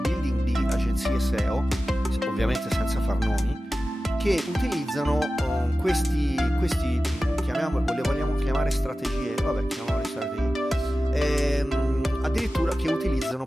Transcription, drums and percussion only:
0.05 kick loud
0.05 closed hi-hat medium
0.72 closed hi-hat medium
1.38 kick loud
1.38 closed hi-hat medium
1.71 kick medium
1.71 cross-stick loud
1.71 snare loud
1.88 kick medium
2.05 cross-stick medium
2.05 closed hi-hat medium
2.55 snare medium
2.72 kick loud
2.72 closed hi-hat medium
3.38 closed hi-hat medium
3.72 cross-stick medium
3.72 snare loud
4.05 kick loud
4.05 closed hi-hat medium
4.38 cross-stick medium
4.38 snare loud
4.55 kick medium
4.72 cross-stick loud
4.72 snare medium
4.72 closed hi-hat medium
5.38 kick loud
5.38 closed hi-hat medium
6.05 closed hi-hat medium
6.72 kick loud
6.72 closed hi-hat medium
7.05 cross-stick loud
7.05 snare loud
7.22 kick medium
7.38 cross-stick loud
7.38 closed hi-hat medium
8.05 kick loud
8.05 closed hi-hat medium
8.71 closed hi-hat medium
9.05 cross-stick medium
9.05 snare loud
9.38 kick loud
9.38 closed hi-hat medium
9.71 cross-stick medium
9.71 snare loud
9.88 kick medium
10.05 cross-stick loud
10.05 snare medium
10.05 closed hi-hat medium
10.71 kick loud
10.71 closed hi-hat medium
11.38 closed hi-hat medium
12.05 kick loud
12.05 closed hi-hat medium
12.38 kick medium
12.38 cross-stick loud
12.38 snare loud
12.55 kick medium
12.72 cross-stick loud
12.72 closed hi-hat medium
13.21 snare medium

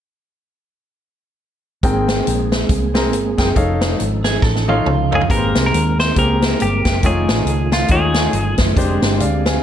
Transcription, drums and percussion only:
1.83 kick loud
1.83 closed hi-hat medium
2.09 snare medium
2.09 closed hi-hat medium
2.27 closed hi-hat medium
2.52 snare loud
2.52 closed hi-hat medium
2.69 kick medium
2.69 closed hi-hat medium
2.95 snare loud
2.95 closed hi-hat medium
3.13 closed hi-hat medium
3.38 kick medium
3.38 snare loud
3.38 closed hi-hat medium
3.56 kick medium
3.56 closed hi-hat medium
3.81 snare loud
3.81 closed hi-hat medium
4.00 closed hi-hat medium
4.24 snare loud
4.24 closed hi-hat medium
4.42 kick loud
4.42 snare medium
4.56 snare soft
4.69 high tom medium
4.86 mid tom medium
5.12 floor tom medium
5.21 floor tom medium
5.30 kick medium
5.30 closed hi-hat medium
5.55 snare medium
5.55 closed hi-hat medium
5.74 closed hi-hat medium
6.00 snare loud
6.00 closed hi-hat medium
6.16 kick medium
6.16 closed hi-hat medium
6.42 snare loud
6.42 closed hi-hat medium
6.60 closed hi-hat medium
6.85 kick medium
6.85 snare loud
6.85 closed hi-hat medium
7.03 kick loud
7.03 closed hi-hat medium
7.29 snare loud
7.29 closed hi-hat medium
7.47 closed hi-hat medium
7.72 snare loud
7.72 closed hi-hat medium
7.88 kick medium
7.88 closed hi-hat medium
8.14 snare medium
8.14 closed hi-hat medium
8.33 closed hi-hat medium
8.58 kick medium
8.58 snare medium
8.58 closed hi-hat medium
8.77 kick loud
8.77 closed hi-hat medium
9.02 snare loud
9.02 closed hi-hat medium
9.20 closed hi-hat medium
9.46 snare loud
9.46 closed hi-hat medium

